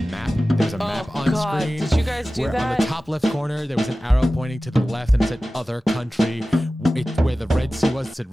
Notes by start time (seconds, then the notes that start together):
Already playing: F2
0.27 A2, hi-hat pedal, high tom
0.38 high tom
0.50 high tom
0.60 snare
0.93 snare, hi-hat pedal
1.14 snare
1.26 high tom
1.59 snare, hi-hat pedal
1.80 snare
1.92 floor tom
2.24 snare, hi-hat pedal
2.45 floor tom
2.58 snare
2.79 snare
2.91 hi-hat pedal
3.24 snare
3.56 hi-hat pedal
3.77 snare
3.89 snare
4.10 kick
4.22 hi-hat pedal, high tom
4.75 mid tom
4.88 hi-hat pedal, mid tom
5.09 kick
5.20 snare
5.42 snare
5.54 hi-hat pedal
5.87 snare
6.19 snare, hi-hat pedal
6.40 snare
6.53 high tom
6.85 hi-hat pedal, high tom
7.06 snare
7.18 floor tom
7.50 floor tom, hi-hat pedal
7.71 snare
7.83 snare
8.04 snare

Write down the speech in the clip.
map there was a map oh, on God. screen Did you guys do where on the top left corner there was an arrow pointing to the left and it said other country it, where the red sea was it said